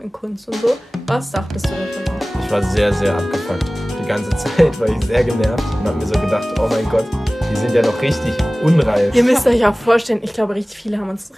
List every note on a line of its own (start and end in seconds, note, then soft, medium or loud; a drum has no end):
0.52 snare medium
0.66 snare soft
0.94 high tom medium
1.08 mid tom medium
1.36 floor tom medium
1.50 floor tom medium
1.63 1.74 F#1 medium
1.63 2.44 B3 medium
1.63 2.45 C#4 medium
1.63 2.45 E4 medium
1.63 1.85 E4 medium
1.63 2.45 F#4 medium
1.63 2.45 G#4 medium
1.63 1.78 G#4 medium
1.63 1.77 B4 medium
1.63 2.22 C#5 loud
1.63 kick loud
1.63 crash medium
1.78 muted clean electric guitar stroke soft
1.92 muted clean electric guitar stroke soft
1.92 closed hi-hat medium
2.06 2.16 A#1 medium
2.06 2.19 E4 soft
2.06 2.19 G#4 medium
2.06 2.21 C#5 medium
2.06 kick medium
2.06 closed hi-hat soft
2.20 2.78 F#4 medium
2.20 muted clean electric guitar stroke soft
2.20 snare loud
2.34 2.44 B1 medium
2.34 2.47 E4 medium
2.34 2.48 G#4 medium
2.34 2.48 B4 medium
2.34 closed hi-hat soft
2.49 muted clean electric guitar stroke soft
2.49 closed hi-hat medium
2.62 2.72 B1 medium
2.62 muted clean electric guitar stroke soft
2.62 closed hi-hat soft
2.76 3.35 G#4 medium
2.76 muted clean electric guitar stroke soft
2.76 kick medium
2.76 closed hi-hat medium
2.90 3.00 F#1 medium
2.90 muted clean electric guitar stroke soft
2.90 snare soft
2.90 closed hi-hat soft
3.04 3.25 F#2 medium
3.04 3.59 B3 medium
3.04 3.61 C#4 medium
3.04 3.19 E4 medium
3.04 3.61 E4 medium
3.04 3.60 F#4 medium
3.04 3.12 G4 medium
3.04 3.19 G#4 medium
3.04 3.18 B4 medium
3.04 closed hi-hat medium
3.12 3.60 G#4 medium
3.19 3.32 E4 soft
3.19 3.33 G#4 medium
3.19 3.33 B4 medium
3.19 closed hi-hat medium
3.33 3.93 A#4 medium
3.33 muted clean electric guitar stroke soft
3.33 snare loud
3.47 3.60 E4 medium
3.47 3.62 G#4 medium
3.47 3.62 B4 medium
3.47 closed hi-hat soft
3.60 3.91 G#1 medium
3.60 4.51 G#3 medium
3.60 4.51 B3 medium
3.60 3.78 B3 medium
3.60 4.51 D#4 medium
3.60 4.51 F#4 medium
3.60 3.75 F#4 medium
3.60 4.51 G#4 medium
3.60 3.74 A#4 medium
3.60 kick loud
3.60 closed hi-hat medium
3.75 muted clean electric guitar stroke soft
3.75 snare soft
3.75 closed hi-hat soft
3.89 4.10 B3 medium
3.89 4.04 F#4 medium
3.89 4.02 A#4 medium
3.89 5.03 B4 medium
3.89 closed hi-hat medium
4.03 muted clean electric guitar stroke soft
4.03 closed hi-hat soft
4.17 muted clean electric guitar stroke soft
4.17 closed hi-hat medium
4.31 4.41 F#1 medium
4.31 4.44 B3 soft
4.31 4.45 F#4 soft
4.31 4.46 B4 medium
4.31 kick medium
4.31 closed hi-hat soft
4.46 snare loud
4.59 4.69 A#1 medium
4.59 4.72 B3 medium
4.59 4.73 F#4 medium
4.59 4.73 A#4 medium
4.59 closed hi-hat soft
4.73 muted clean electric guitar stroke soft
4.73 closed hi-hat medium
4.87 4.97 B1 medium
4.87 muted clean electric guitar stroke soft
4.87 closed hi-hat soft
5.01 muted clean electric guitar stroke soft
5.01 kick medium
5.01 closed hi-hat medium
5.15 5.25 G#1 medium
5.15 muted clean electric guitar stroke soft
5.15 snare soft
5.29 5.59 G#2 medium
5.29 5.58 A#3 medium
5.29 5.43 B3 medium
5.29 5.58 B3 medium
5.29 5.56 D#4 medium
5.29 5.42 F#4 medium
5.29 5.57 F#4 medium
5.29 5.57 G#4 medium
5.29 5.41 A#4 medium
5.29 closed hi-hat medium
5.42 5.56 B3 soft
5.42 5.56 F#4 soft
5.42 5.58 A#4 medium
5.42 kick medium
5.42 closed hi-hat medium
5.57 5.78 G#1 medium
5.57 6.03 A3 medium
5.57 6.03 C4 medium
5.57 6.03 D#4 medium
5.57 6.03 F#4 medium
5.57 6.03 G#4 medium
5.57 muted clean electric guitar stroke soft
5.57 snare loud
5.71 5.84 C4 medium
5.71 5.84 F#4 medium
5.71 5.85 A4 medium
5.71 kick medium
5.85 6.06 D#2 medium
5.85 6.02 C4 medium
5.85 5.99 F#4 medium
5.85 5.98 A4 medium
5.85 closed hi-hat medium
5.99 muted clean electric guitar stroke soft
5.99 closed hi-hat soft
6.13 6.24 G#1 loud
6.13 6.95 A3 medium
6.13 6.35 C4 medium
6.13 6.95 C4 medium
6.13 6.95 D#4 medium
6.13 6.27 F#4 medium
6.13 6.95 F#4 medium
6.13 6.95 G#4 medium
6.13 6.26 A4 medium
6.13 6.74 D#5 loud
6.13 kick loud
6.13 closed hi-hat medium
6.27 muted clean electric guitar stroke soft
6.27 closed hi-hat soft
6.41 muted clean electric guitar stroke soft
6.41 closed hi-hat medium
6.55 6.66 A1 medium
6.55 6.68 C4 soft
6.55 6.69 F#4 medium
6.55 6.70 C5 medium
6.55 kick medium
6.55 closed hi-hat soft
6.70 7.31 G#4 medium
6.70 muted clean electric guitar stroke soft
6.70 snare loud
6.84 6.94 C2 medium
6.84 6.97 C4 medium
6.84 6.98 F#4 medium
6.84 6.98 A4 medium
6.84 closed hi-hat soft
6.98 muted clean electric guitar stroke soft
6.98 closed hi-hat medium
7.12 7.22 C2 medium
7.12 muted clean electric guitar stroke soft
7.12 closed hi-hat soft
7.26 10.10 C5 loud
7.26 muted clean electric guitar stroke soft
7.26 kick medium
7.26 closed hi-hat medium
7.40 7.50 G#1 loud
7.40 muted clean electric guitar stroke soft
7.40 snare soft
7.40 closed hi-hat soft
7.54 7.74 G#2 loud
7.54 8.15 A3 medium
7.54 8.15 C4 medium
7.54 7.76 C4 medium
7.54 8.15 D#4 medium
7.54 8.16 F#4 medium
7.54 7.68 F#4 medium
7.54 8.16 A4 medium
7.54 7.67 A4 medium
7.54 closed hi-hat medium
7.68 muted clean electric guitar stroke soft
7.68 closed hi-hat medium
7.82 muted clean electric guitar stroke soft
7.82 snare loud
7.96 8.09 C4 medium
7.96 8.10 F#4 medium
7.96 8.11 A4 medium
8.11 8.31 D#2 medium
8.11 8.28 C4 medium
8.11 8.25 F#4 medium
8.11 8.24 A4 medium
8.11 closed hi-hat medium
8.25 muted clean electric guitar stroke medium
8.25 closed hi-hat medium
8.39 8.49 G#1 loud
8.39 9.20 A3 medium
8.39 8.60 C4 medium
8.39 9.21 C4 medium
8.39 9.21 D#4 medium
8.39 8.53 F#4 medium
8.39 9.21 F#4 medium
8.39 9.21 A4 medium
8.39 8.52 A4 loud
8.39 kick loud
8.39 closed hi-hat medium
8.53 muted clean electric guitar stroke soft
8.53 closed hi-hat soft
8.67 muted clean electric guitar stroke soft
8.67 closed hi-hat medium
8.81 8.92 A1 medium
8.81 8.95 C4 medium
8.81 8.95 F#4 medium
8.81 8.96 C5 medium
8.81 kick medium
8.81 closed hi-hat soft
8.96 muted clean electric guitar stroke soft
8.96 snare loud
9.09 9.20 C2 medium
9.09 9.23 C4 medium
9.09 9.24 F#4 medium
9.09 9.24 A4 medium
9.24 muted clean electric guitar stroke soft
9.24 closed hi-hat medium
9.37 9.48 C2 medium
9.37 muted clean electric guitar stroke soft
9.37 closed hi-hat medium
9.52 muted clean electric guitar stroke soft
9.52 kick medium
9.52 high tom medium
9.66 9.76 G#1 medium
9.66 9.79 C4 medium
9.66 9.80 F#4 medium
9.66 9.81 A4 medium
9.66 high tom soft
9.80 10.00 G#2 loud
9.80 10.41 A3 medium
9.80 9.97 C4 medium
9.80 10.41 C4 medium
9.80 10.41 D#4 medium
9.80 10.42 F#4 medium
9.80 9.95 F#4 medium
9.80 10.42 G#4 medium
9.80 9.94 A4 medium
9.80 mid tom medium
9.95 muted clean electric guitar stroke soft
9.95 mid tom medium
10.09 muted clean electric guitar stroke soft
10.09 mid tom medium
10.22 10.35 C4 medium
10.22 10.36 F#4 medium
10.22 10.37 A4 medium
10.22 mid tom medium
10.36 10.57 D#2 medium
10.36 10.53 C4 medium
10.36 10.51 F#4 medium
10.36 10.50 A4 medium
10.36 floor tom medium
10.51 muted clean electric guitar stroke soft
10.51 floor tom medium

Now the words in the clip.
in Kunst und so. Was dachtest du da von uns? Ich war sehr, sehr abgefuckt. Die ganze Zeit war ich sehr genervt und habe mir so gedacht, oh mein Gott, die sind ja noch richtig unreif. Ihr müsst euch auch vorstellen, ich glaube, richtig viele haben uns